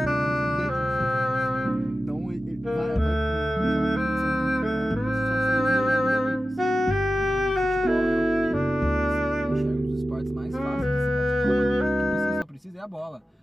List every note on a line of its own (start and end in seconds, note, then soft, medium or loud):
0.00 0.96 D2 medium
0.00 2.96 C3 soft
0.00 1.64 G3 soft
0.00 2.96 C4 soft
0.00 2.96 F4 soft
0.06 0.71 D4 medium
0.70 1.99 C4 medium
1.00 2.92 A#1 medium
1.65 2.95 G3 soft
1.65 2.96 A#3 soft
1.65 2.97 D4 soft
2.65 3.00 A#3 medium
2.96 4.87 D2 medium
2.96 3.98 A3 medium
3.56 6.85 F#3 soft
3.56 6.87 A3 soft
3.64 5.55 C4 soft
3.68 6.91 D#4 soft
3.97 4.64 C4 medium
4.63 4.93 A3 medium
4.91 6.83 A1 medium
4.96 6.53 C4 medium
5.56 6.87 C4 soft
5.56 6.88 D4 soft
6.58 6.93 F#4 medium
6.87 8.47 G1 medium
6.92 7.58 G4 medium
7.56 7.89 F#4 medium
7.84 9.47 B3 soft
7.84 10.81 E4 soft
7.84 8.55 E4 medium
7.84 10.79 F#4 soft
7.88 10.81 A4 medium
8.51 8.81 F#1 medium
8.51 9.83 D4 medium
8.82 10.75 D2 medium
9.49 10.80 D3 soft
9.49 10.80 B3 soft
9.49 10.81 G4 soft
10.52 10.84 C#4 medium
10.79 12.07 C#2 medium
10.79 11.83 B3 medium
11.44 12.42 G#3 soft
11.44 12.42 C#4 soft
11.44 12.42 F#4 soft
11.50 12.42 B4 medium
11.81 12.42 D#4 medium
12.11 12.42 E2 soft